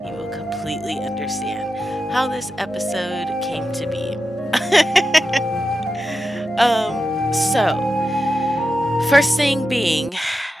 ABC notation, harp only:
X:1
M:4/4
L:1/8
Q:1/4=71
K:Ab
V:1 name="Harp"
(3[A,,,A,A] E,, A, (3C A C (3A,,, E,, A, (3C A C | (3B,,, F,, A, (3D F D (3B,,, F,, A, (3D F D | (3E,, B,, G, (3C F C (3E,, B,, G, (3C F C |]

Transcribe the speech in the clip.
You will completely understand how this episode came to be. um, so, first thing being,